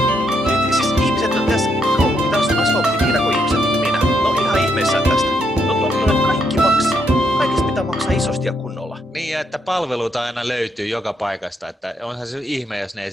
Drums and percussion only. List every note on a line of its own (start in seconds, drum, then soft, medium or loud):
0.14 bodhran soft
0.29 bodhran medium
0.46 bodhran medium
0.81 bodhran medium
0.97 bodhran medium
1.15 bodhran soft
1.31 bodhran medium
1.48 bodhran medium
1.82 bodhran medium
1.99 bodhran loud
2.17 bodhran soft
2.33 bodhran medium
2.50 bodhran loud
2.84 bodhran medium
3.01 bodhran medium
3.18 bodhran soft
3.35 bodhran medium
3.51 bodhran medium
3.85 bodhran medium
3.94 bodhran medium
4.03 bodhran medium
4.22 bodhran soft
4.38 bodhran medium
4.54 bodhran loud
4.89 bodhran medium
5.06 bodhran loud
5.24 bodhran soft
5.56 bodhran medium
5.90 bodhran medium
6.06 bodhran medium
6.24 bodhran soft
6.41 bodhran medium
6.57 bodhran loud
6.92 bodhran medium
7.09 bodhran loud
7.26 bodhran soft
7.42 bodhran medium
7.58 bodhran medium
7.93 bodhran medium
8.01 bodhran medium
8.09 bodhran medium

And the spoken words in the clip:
Niin, siis ihmiset, tässä kaupunki, tämmöiset asfalttiviidako ihmiset niin kuin minä, no ihan ihmeessä tästä. No tottunut, että kaikki maksaa. Kaikesta pitää maksaa isosti ja kunnolla. Niin, ja että palveluita aina löytyy joka paikasta, että onhan se ihme, jos ne ei